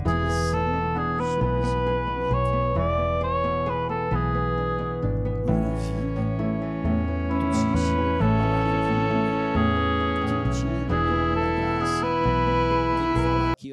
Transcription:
<<
  \new Staff \with { instrumentName = "Cor anglais" } { \time 6/8 \key a \major \tempo 4. = 44 gis'8 a'8 gis'16 b'16 b'4 cis''8 | d''8 cis''8 b'16 a'16 gis'4 r8 | r2 e'8 b'8 | a'4. gis'4 r8 |
gis'8 a'8 gis'16 b'4~ b'16 b'8 | }
  \new Staff \with { instrumentName = "Viola" } { \time 6/8 \key a \major r2. | r2. | cis'2.~ | cis'2. |
e'2. | }
  \new Staff \with { instrumentName = "Nylon-string guitar" } { \time 6/8 \key a \major << { r4 d'4 gis'8 gis'8 | r8 gis'8 gis'4 d'8 d'8 | r8 e'8 e'4 cis'8 e'8 | r8 e'8 e'4 e'8 e'8 |
<b d'>4 d'4 gis'8 gis'8 | } \\ { e16 b8 b,8 b16 e16 b8 b,8 b16 | e16 b8 b,8 b16 e16 b8 b,8 b16 | a,16 e8 a,8 e16 a,16 e8 a,8 e16 | a,16 e8 a,8 e16 a,16 e8 a,8 e16 |
e16 b8 b,8 b16 e16 b8 b,8 b16 | } >> }
  \new Staff \with { instrumentName = "Harp" } { \time 6/8 \key a \major e4 b8 b4. | e4 b8 b4. | e4 a8 a4. | e4 a8 a4. |
e4 b8 b4. | }
  \new Staff \with { instrumentName = "Fingered electric bass" } { \clef bass \time 6/8 \key a \major e,,4. b,,4 b,,8 | e,,4. b,,4 gis,,8 | a,,4. e,4 e,8 | a,,4. e,4 b,,8 |
e,,4. b,,4 b,,8 | }
>>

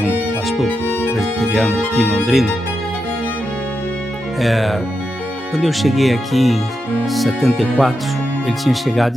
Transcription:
<<
  \new Staff \with { instrumentName = "Violin" } { \time 3/4 \key fis \major \tempo 4 = 160 fis''8. gis''16 ais''8. b''16 ais''8. gis''16 | fis''8. gis''16 ais''8. bis''16 ais''8. gis''16 | gis''8 ais''8 gis''8. fis''16 eis''8 dis''8 | cis''2 r4 |
fis''2. | eis''2. | fis''2. | eis''2~ eis''8 r8 | }
  \new Staff \with { instrumentName = "Viola" } { \time 3/4 \key fis \major ais'4 gis'4 fis'4 | ais'2.~ | ais'4 gis'4 ais'4 | gis'4 fis'8. gis'16 ais'8. b'16 |
cis'2.~ | cis'2. | cis'2 dis'4 | cis'2~ cis'8 r8 | }
  \new Staff \with { instrumentName = "Violin" } { \time 3/4 \key fis \major ais'8 ais'8 ais'8 ais'8 ais'8 ais'8 | gis'8 gis'8 gis'8 gis'8 gis'8 gis'8 | gis'4 gis'4 gis'4 | fis'2 eis'8 r8 |
ais8 cis'8 fis'8 ais'8 fis'8 cis'8 | cis'8 eis'8 gis'8 b'8 gis'8 eis'8 | ais8 cis'8 fis'8 ais'8 b8 dis'8 | gis8 cis'8 eis'8 gis'8 eis'8 cis'8 | }
  \new Staff \with { instrumentName = "Cello" } { \clef bass \time 3/4 \key fis \major dis,8 dis,8 dis,8 dis,8 dis,8 dis,8 | dis,8 dis,8 dis,8 dis,8 dis,8 dis,8 | eis,2 dis,4 | cis,2 cis,8 r8 |
fis,4 r2 | gis,4 r2 | ais,4 r4 b,4 | cis4 r2 | }
>>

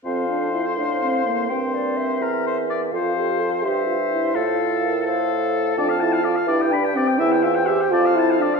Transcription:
<<
  \new Staff \with { instrumentName = "Flute" } { \time 6/8 \key f \major \tempo 4. = 84 f''4. f''4. | g''8 d''8 e''2 | f''4. e''4. | f''4. f''4. |
\key d \dorian a''4. g''4.~ | g''4. a''4. | }
  \new Staff \with { instrumentName = "Oboe" } { \time 6/8 \key f \major c''2. | c''4. bes'8 c''8 d''8 | c''4. c''4. | a'4. a'4. |
\key d \dorian d''16 f''16 a''16 f''16 d''16 f''16 d''16 g''16 b''16 g''16 d''16 g''16 | e''16 g''16 e''16 g''16 e''16 g''16 d''16 f''16 a''16 f''16 d''16 f''16 | }
  \new Staff \with { instrumentName = "Clarinet" } { \time 6/8 \key f \major a'4. c''4. | bes'2. | a'4. c''4. | c''8 a'8 bes'8 c''4. |
\key d \dorian a'4. b'4. | c''2. | }
  \new Staff \with { instrumentName = "French horn" } { \time 6/8 \key f \major c'8 d'8 e'8 d'8 c'8 bes8 | c'2~ c'8 r8 | f'8 g'8 a'8 g'8 f'8 e'8 | f'2~ f'8 r8 |
\key d \dorian d'8 e'8 f'8 e'8 d'8 c'8 | e'8 f'8 g'8 f'8 e'8 d'8 | }
  \new Staff \with { instrumentName = "Bassoon" } { \clef bass \time 6/8 \key f \major f,4. a,4. | g,4. e,4. | f,4. g,4. | a,2. |
\key d \dorian f,4. g,4. | e,4. f,4. | }
>>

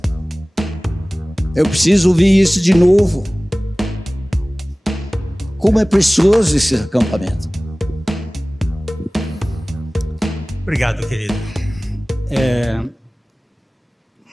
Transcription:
<<
  \new Staff \with { instrumentName = "Fretless electric bass" } { \clef bass \time 4/4 \key ees \dorian \tempo 4 = 112 ees,4 ees,8 ees,8 ees,8 ees,8 ees,8 ges,,8 | aes,,4 aes,,8 aes,,8 aes,,8 aes,,8 aes,,8 c,8 | des,4 des,8 des,8 des,8 des,8 des,8 des,8 | ees,4 ees,8 ees,8 ees,8 ees,8 ees,8 des,8 |
ees,4 ees,8 ees,8 ees,8 ees,8 ees,8 ges,,8 | aes,,4 aes,,8 aes,,8 aes,,8 aes,,8 aes,,8 c,8 | }
  \new DrumStaff \with { instrumentName = "Drums" } \drummode { \time 4/4 <hh bd>8 hh8 <hh sn>8 <hh bd toml>8 hh8 <hh bd>8 <hh sn>8 hh8 | <hh bd>8 <cb hh>8 <hh sn>8 <hh bd toml>8 hh8 <cb hh bd>8 <hh sn>8 hh8 | <hh bd>8 hh8 <hh sn>8 <cb hh bd toml>8 hh8 <hh bd>8 <hc hh>8 <hc hh>16 hc16 | <hh bd>8 <cb hh>8 <hh sn>8 <hh bd toml>8 hh8 <cb hh bd>8 <hh sn>8 hh8 |
<hh bd>8 <cb hh>8 <hh sn>8 <hh bd toml>8 hh8 <cb hh bd>8 <hh sn>8 hh8 | <hh bd>8 <cb hh>8 <hh sn>8 <hh bd toml>8 hh8 <cb hh bd>8 <hh sn>8 hh8 | }
>>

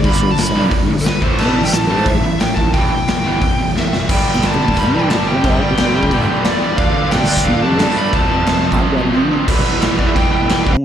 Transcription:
<<
  \new Staff \with { instrumentName = "Lead electric guitar" } { \time 4/4 \key g \mixolydian \tempo 4 = 178 b''8. a''16 b''8. r4 r32 a'32 b'8 c''8 | a''8. g''16 a''4 e''4 g''8 a''8 | g''2. e''4 | g''8 g''8 a''4 b''8 g''8 a''8 g''8~ |
g''2. d''4 | f''8 f''8 g''4 f''8 a''4 b''8 | a''2 r2 | r4. d''16 e''16 g''8 g''4~ g''16 f''16 | }
  \new Staff \with { instrumentName = "Distorted electric guitar" } { \clef bass \time 4/4 \key g \mixolydian <g, d g>8 <g, d>8 <g, d>8 <g, d g>8 <g, d>8 <g, d>8 <g, d>8 <a, e a>8 | <a, e a>8 <a, e>8 <a, e>8 <a, e a>8 <a, e>8 <a, e>8 <a, e>8 <a, e>8 | <e, b, e>8 <e, b,>8 <e, b,>8 <e, b, e>8 <e, b,>8 <e, b,>8 <e, b,>8 <e, b,>8 | <g, d g>8 <g, d g>8 <g, d g>8 <g, d g>8 <g, d g>8 <g, d g>8 <g, d g>8 <g, d g>8 |
<g, d g>8 <g, d g>8 <g, d g>8 <g, d g>8 <g, d g>8 <g, d g>8 <g, d g>8 <g, d g>8 | <d a d'>8 <d a d'>8 <d a d'>8 <d a d'>8 <d a d'>8 <d a d'>8 <d a d'>8 <d a d'>8 | <f, c f>8 <f, c f>8 <f, c f>8 <f, c f>8 <f, c f>8 <f, c f>8 <f, c f>8 <f, c f>8 | <e, b, e>4 <e, b, e>8 <e, b, e>8 <e, b, e>4 <e, b, e>8 <e, b, e>8 | }
  \new Staff \with { instrumentName = "Overdriven electric guitar" } { \clef bass \time 4/4 \key g \mixolydian <g, d g>8 <g, d>8 <g, d>8 <g, d g>8 <g, d>8 <g, d>8 <g, d>8 <a, e a>8 | <a, e a>8 <a, e>8 <a, e>8 <a, e a>8 <a, e>8 <a, e>8 <a, e>8 <a, e>8 | <e, b, e>8 <e, b,>8 <e, b,>8 <e, b, e>8 <e, b,>8 <e, b,>8 <e, b,>8 <e, b,>8 | <g, d g>8 <g, d g>8 <g, d g>8 <g, d g>8 <g, d g>8 <g, d g>8 <g, d g>8 <g, d g>8 |
<g, d g>8 <g, d g>8 <g, d g>8 <g, d g>8 <g, d g>8 <g, d g>8 <g, d g>8 <g, d g>8 | <d a d'>8 <d a d'>8 <d a d'>8 <d a d'>8 <d a d'>8 <d a d'>8 <d a d'>8 <d a d'>8 | <f, c f>8 <f, c f>8 <f, c f>8 <f, c f>8 <f, c f>8 <f, c f>8 <f, c f>8 <f, c f>8 | <e, b, e>4 <e, b, e>8 <e, b, e>8 <e, b, e>4 <e, b, e>8 <e, b, e>8 | }
  \new Staff \with { instrumentName = "Picked electric bass" } { \clef bass \time 4/4 \key g \mixolydian g,,4 g,,8 b,,8 g,,8 g,,8 g,,8 a,,8 | a,,8 a,,8 a,,8 a,,8 a,,4 a,,8 dis,8 | e,,4 e,,8 g,,8 e,,8 e,,8 e,8 fis,,8 | g,,4 g,,4 g,,8 b,,8 g,,4 |
g,,4 g,,4 g,,8 b,,8 e,4 | d,4 d,4 d,8 f,8 g,4 | f,,4 f,,4 r2 | e,,8 e,,8 e,,8 e,8 e,,8 e,,8 e,,8 e,,8 | }
  \new DrumStaff \with { instrumentName = "Drums" } \drummode { \time 4/4 <hho bd>4 <hho sn>4 <hho bd>4 <hho sn>8 bd8 | cymc4 <hho sn>4 <hho bd>4 <hho sn>8 bd8 | <hho bd>4 <hho sn>4 <hho bd>4 sn8 sn8 | <cymc bd>4 <cymc sn>8. bd16 <cymc bd>4 <cymc sn>4 |
<cymc bd>4 <cymc sn>8. bd16 <cymc bd>4 <cymc sn>4 | <cymc bd>4 <cymc sn>8. bd16 <cymc bd>4 <cymc sn>4 | <cymc bd>4 <cymc sn>8. bd16 r4 r4 | <cymc bd>4 <cymc sn>8 bd8 <cymc bd>4 <cymc sn>8 bd8 | }
>>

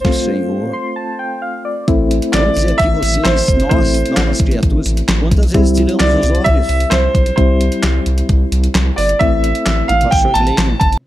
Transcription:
<<
  \new Staff \with { instrumentName = "Grand piano" } { \time 4/4 \key f \major \tempo 4 = 131 c''2. r4 | \key a \minor r4 d''4 e''4 c''4 | c''4. r2 r8 | r4 d''4 e''4 c''4 |
c''4. r2 d''8 | e''4. f''8 g''8 a''4 a''8 | }
  \new Staff \with { instrumentName = "Synth keys" } { \time 4/4 \key f \major << { r4. c'''8 a''8 g''8 f''8 d''8 | \key a \minor r1 | r1 | r1 |
r1 | r1 | } \\ { <a c' f'>1 | <a c' e'>1 | <a c' e'>1 | <g c' e'>1 |
<g c' e'>1 | <a c' e'>1 | } >> }
  \new Staff \with { instrumentName = "Analog synth bass" } { \clef bass \time 4/4 \key f \major r1 | \key a \minor a,,4 a,,8 a,,8 a,,8 a,,8 a,,8 g,,8 | a,,4 a,,8 a,,8 a,,8 a,,8 a,,8 b,,8 | c,4 c,8 c,8 c,8 c,8 c,8 b,,8 |
c,4 c,8 c,8 c,8 c,8 c,8 g,,8 | a,,4 a,,8 a,,8 a,,8 a,,8 a,,8 g,,8 | }
  \new DrumStaff \with { instrumentName = "Drums" } \drummode { \time 4/4 <bd sn>4 r4 r4 r4 | <hh bd>8 hh16 hh16 <hc hh sn>8 hh16 hh16 <hh bd>8 hh16 hh16 <hc hh sn>8 <hh bd>16 hh16 | <hh bd>8 hh16 hh16 <hc hh sn>8 <hh bd>16 hh16 <hh bd>8 hh16 hh16 <hc hh sn>8 <hh bd>16 hh16 | <hh bd>8 hh16 hh16 <hc hh sn>8 hh16 hh16 <hh bd>8 hh16 hh16 <hc hh sn>8 <hh bd>16 hh16 |
<hh bd>8 hh16 hh16 <hc hh sn>8 hh16 hh16 <hh bd>8 hh16 hh16 <hc hh sn>8 hho16 hh16 | <hh bd>8 hh16 hh16 <hc hh sn>8 hh16 hh16 <hh bd>8 hh16 hh16 <hc hh sn>8 <hh bd>16 hh16 | }
>>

